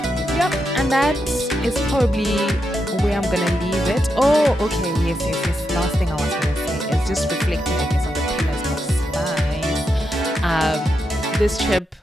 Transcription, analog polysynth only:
\new Staff \with { instrumentName = "Analog polysynth" } { \time 4/4 \key a \mixolydian \tempo 4 = 122 r8 <d' e' g'>8. <d' e' g'>16 r8 <d' e' g'>16 r8. <d' e' g'>16 r16 <d' e' a'>16 r16 | r8 <cis' g' a'>8. <cis' g' a'>16 r8 <cis' g' a'>16 r8 <cis' g' a'>16 r8 <cis' g' a'>16 r16 | r8 <cis' g' a'>8. <cis' g' a'>16 r8 <cis' g' a'>16 r8 <cis' g' a'>16 r8 <cis' g' a'>16 r16 | r8 <d' fis' b'>8. <d' fis' b'>16 r8 <d' fis' b'>16 r8 <d' fis' b'>16 r8 <d' fis' b'>16 r16 |
r8 <d' fis' b'>8. <d' fis' b'>16 r8 <d' fis' b'>16 r8. <d' fis' b'>16 r16 <d' fis' d''>16 r16 | r8 <cis' g' a'>8. <cis' g' a'>16 r8 <cis' g' a'>16 r8 <cis' g' a'>16 r8 <cis' g' a'>16 r16 | }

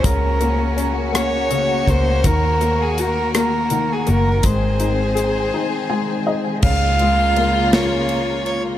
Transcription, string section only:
\new Staff \with { instrumentName = "String section" } { \time 6/8 \key des \major \tempo 4. = 55 << { <bes ges'>2.~ | <bes ges'>2. | <c' aes'>2. | <bes f'>2. | } \\ { des'2. | ees2.~ | ees2. | des2. | } >> }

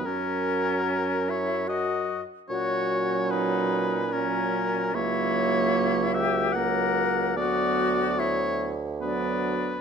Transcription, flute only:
\new Staff \with { instrumentName = "Flute" } { \time 3/4 \key fis \mixolydian \tempo 4 = 74 cis'4. e'8 fis'8 r8 | fis'4 dis'4 cis'4 | \key b \minor e'4. g'8 ais'4 | fis'4 e'8 r8 d'4 | }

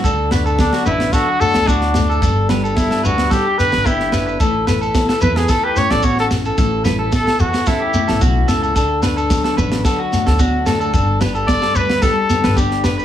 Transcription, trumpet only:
\new Staff \with { instrumentName = "Trumpet" } { \time 4/4 \key d \major \tempo 4 = 110 r4 d'8 e'8 fis'8 a'8 d'4 | r4 e'8 fis'8 g'8 b'8 e'4 | r4. b'16 gis'16 a'16 b'16 cis''16 d''16 cis''16 a'16 r8 | r4 a'8 fis'8 e'4 r4 |
r1 | r4 d''8 b'8 a'4 r4 | }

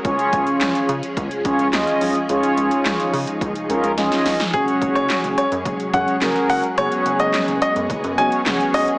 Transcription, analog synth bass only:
\new Staff \with { instrumentName = "Analog synth bass" } { \clef bass \time 4/4 \key cis \mixolydian \tempo 4 = 107 cis,16 r16 cis,16 r16 cis,16 r16 cis16 r16 cis,16 r16 cis,16 cis,16 dis,16 r16 b,,16 r16 | cis,16 r16 cis,16 r16 cis,16 r16 cis16 r16 cis,16 r16 cis,16 cis,16 cis,16 r16 cis,16 r16 | fis,,16 r16 fis,,16 fis,,16 r16 fis,,16 r16 fis,16 fis,,16 r16 fis,16 r16 fis,,16 r16 fis,,16 r16 | fis,,16 r16 fis,,16 fis,,16 r16 fis,,16 r16 fis,16 fis,,16 fis,16 fis,,16 r16 fis,,16 r16 b,,16 r16 | }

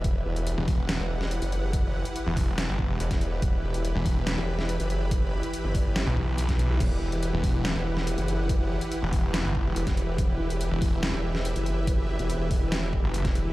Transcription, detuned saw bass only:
\new Staff \with { instrumentName = "Detuned saw bass" } { \clef bass \time 4/4 \key e \minor \tempo 4 = 142 r4 r16 e,,4 r4. r16 | r4 r16 e,,4 g,,8 e,,16 r4 | r4 r16 e,,4 r4. r16 | r2 r16 b,,4.~ b,,16 |
r4 r16 e,,4 r4. r16 | r4 r16 e,,4 g,,8 e,,16 r4 | r4 r16 e,,4 r4. r16 | r2 r8. fis,,8 r8. | }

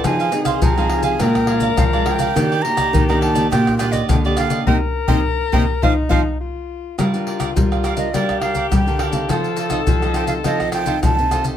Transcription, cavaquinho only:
\new Staff \with { instrumentName = "Cavaquinho" } { \time 4/4 \key f \mixolydian \tempo 4 = 104 <ees' aes' c'' f''>16 <aes' c'' f''>16 r16 <aes' c'' f''>16 <ees' aes' c'' f''>16 <aes' c'' f''>8 <aes' c'' f''>16 <aes' bes' d'' f''>16 r16 <aes' bes' d'' f''>16 <bes' d'' f''>8 <bes' d'' f''>16 <aes' bes' d'' f''>16 <bes' d'' f''>16 | <d' g' d'' ees''>16 <g' d'' ees''>16 r16 <g' d'' ees''>16 <d' g' d'' ees''>16 <g' d'' ees''>8 <g' d'' ees''>16 <d' g' d'' ees''>16 r16 <d' g' d'' ees''>16 <g' d'' ees''>8 <g' d'' ees''>16 <d' g' d'' ees''>16 <g' d'' ees''>16 | <bes' c'' ees''>16 r8 <bes' c'' ees''>16 r8 <bes' c'' ees''>16 r16 <c'' ees'' f''>16 r16 <c'' ees'' f''>16 r4 r16 | \key g \minor <g' bes' d'' f''>8 <g' bes' d'' f''>16 <g' bes' d'' f''>16 r16 <bes' d'' f''>16 <g' bes' d'' f''>16 <bes' d'' f''>16 <g' bes' d'' f''>16 <bes' d'' f''>16 <g' bes' d'' f''>16 <g' bes' d'' f''>16 r8 <g' bes' d'' f''>16 <bes' d'' f''>16 |
<f' a' c'' ees''>8 <f' a' c'' ees''>16 <f' a' c'' ees''>16 r16 <a' c'' ees''>16 <f' a' c'' ees''>16 <a' c'' ees''>16 <f' a' c'' ees''>16 <a' c'' ees''>16 <f' a' c'' ees''>16 <f' a' c'' ees''>16 r8 <f' a' c'' ees''>16 <a' c'' ees''>16 | }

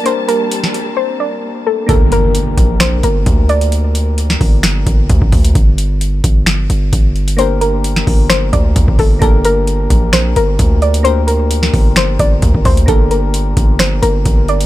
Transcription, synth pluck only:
\new Staff \with { instrumentName = "Synth pluck" } { \time 4/4 \key g \minor \tempo 4 = 131 c''8 bes'4. c''8 d''4 a'8 | a'8 bes'4. c''8 bes'4 d''8 | r1 | r1 |
c''8 bes'4. c''8 d''4 a'8 | a'8 bes'4. c''8 bes'4 d''8 | c''8 bes'4. c''8 d''4 c''8 | a'8 bes'4. c''8 bes'4 d''8 | }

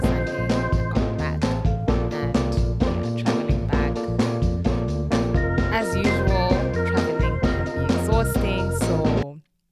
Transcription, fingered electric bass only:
\new Staff \with { instrumentName = "Fingered electric bass" } { \clef bass \time 4/4 \key bes \major \tempo 4 = 130 bes,,8 r16 bes,,8. a,,8 a,8 ees,8 a,,8 a,,8 | bes,,8 r16 bes,,16 c,8 bes,,8 f,8 bes,8. r16 c,16 a,,16 | bes,,8 r16 bes,,16 bes,8 f,8 bes,,8 d,8 bes,,8 f,,8~ | f,,8 r16 f,,16 f,,8 bes,,8 c,8 f,8. r16 bes,,16 e,,16 |
f,,8 r16 f,,16 f,8 c,8 bes,,8 f,,8 a,,8 a,,8 | }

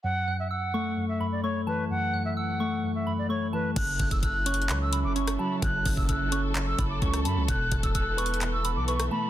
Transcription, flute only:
\new Staff \with { instrumentName = "Flute" } { \time 4/4 \key fis \minor \tempo 4 = 129 fis''8. e''16 fis''4~ fis''16 e''8 d''16 cis''8 b'8 | fis''8. e''16 fis''4~ fis''16 e''8 d''16 cis''8 b'8 | fis'''8. e'''16 fis'''4~ fis'''16 e'''8 d'''16 cis'''8 b''8 | fis'''8. e'''16 fis'''4~ fis'''16 e'''8 d'''16 cis'''8 b''8 |
fis'''8. e'''16 fis'''4~ fis'''16 e'''8 d'''16 cis'''8 b''8 | }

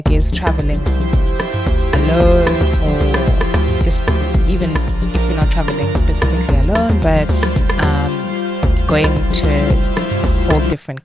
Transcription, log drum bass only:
\new Staff \with { instrumentName = "Log drum bass" } { \clef bass \time 4/4 \key d \minor \tempo 4 = 112 d,8. c,8. c,4 r8 d,8 c,8 | d,8. d,8. c,4 d,4 d,8 | c,8. bes,,8. bes,,4 r8 d,8 c,8 | ees,8. ees,8. d,4 ees,8 r4 |
d,8. c,8. c,4 r8 d,8 c,8 | }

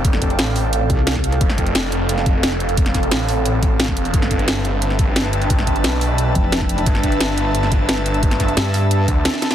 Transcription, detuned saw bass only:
\new Staff \with { instrumentName = "Detuned saw bass" } { \clef bass \time 4/4 \key g \mixolydian \tempo 4 = 176 f,,4 a,,4. r4. | f,,4 f,,2.~ | f,,4 a,,2. | g,,4 g,,2.~ |
g,,4 b,,4. r4. | g,,4 g,,2.~ | g,,4 r4. d,8 r4 | }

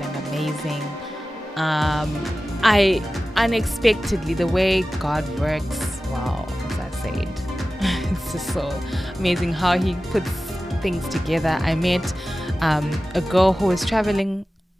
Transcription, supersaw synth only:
\new Staff \with { instrumentName = "Supersaw synth" } { \time 4/4 \key bes \mixolydian \tempo 4 = 135 <ees'' g''>16 c''16 r16 c''16 c''16 <g'' bes''>16 c''16 c''16 r2 | <bes' d''>16 f'16 r16 f'16 f'16 <d'' f''>16 f'16 f'16 <bes' g''>16 f'16 f'16 <bes' g''>16 f'16 f'16 <bes' d''>16 f'16 | <d'' f''>16 bes'16 r16 bes'16 bes'16 <f'' aes''>16 bes'16 bes'16 <d'' bes''>16 bes'16 bes'16 <d'' bes''>16 bes'16 bes'16 <d'' f''>16 bes'16 | <ees'' g''>16 c''16 r16 c''16 c''16 <g'' bes''>16 c''16 c''16 <ees'' c'''>16 c''16 c''16 <ees'' c'''>16 c''16 c''16 <ees'' g''>16 c''16 |
<ees'' g''>16 c''16 r16 c''16 c''16 <g'' bes''>16 c''16 c''16 <ees'' c'''>16 c''16 c''16 <g'' bes''>16 c''16 c''16 <ees'' g''>16 c''16 | <aes' f''>16 f'16 r16 f'16 f'16 <f'' aes''>16 f'16 f'16 <g'' bes''>16 f'16 f'16 <g'' bes''>16 f'16 f'16 <aes' f''>16 f'16 | <f'' aes''>16 c''16 r16 c''16 c''16 <aes'' c'''>16 c''16 c''16 <f'' d'''>16 c''16 c''16 <f'' d'''>16 c''16 c''16 <f'' aes''>16 c''16 | <ees'' g''>16 bes'16 r16 bes'16 bes'16 <g'' bes''>16 bes'16 bes'16 <ees'' c'''>16 bes'16 bes'16 <ees'' c'''>16 bes'16 bes'16 <ees'' g''>16 bes'16 | }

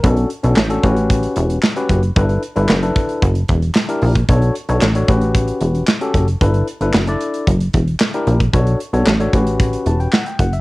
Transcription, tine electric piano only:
\new Staff \with { instrumentName = "Tine electric piano" } { \time 4/4 \key b \minor \tempo 4 = 113 << { ais'16 r2. r8. | r1 | r1 | r1 |
r2 r8 a''16 g''16 fis''16 g''16 fis''16 e''16 | } \\ { <cis' d' fis' a'>8 r16 <cis' d' fis' a'>16 r16 <cis' d' fis' a'>16 <cis' fis' g' b'>4. r16 <cis' fis' g' b'>8 r16 | <d' e' a' b'>8 r16 <d' e' a' b'>16 r16 <d' e' a' b'>8. r4 r16 <d' e' g' ais'>8 r16 | <d' fis' a' cis''>8 r16 <d' fis' a' cis''>16 r16 <d' fis' a' cis''>16 <cis' fis' g' b'>4. r16 <cis' fis' g' a'>8 r16 | <d' e' a' b'>8 r16 <d' e' a' b'>16 r16 <d' e' a' d''>8. r4 r16 <d' e' g' ais'>8 r16 |
<d' fis' a' cis''>8 r16 <d' fis' a' cis''>16 r16 <d' fis' a' cis''>16 <cis' fis' g' b'>4. r4 | } >> }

